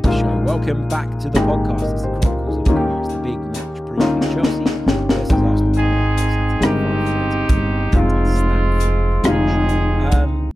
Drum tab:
HH |x-x-x-x-x-x-|x-x-x-------|x-x-x-x-x-x-|x-x-x-x-x-x-|
SD |------r-----|----r-oooooo|------r-----|------r-----|
BD |o---------o-|o-----------|o---------o-|o---------o-|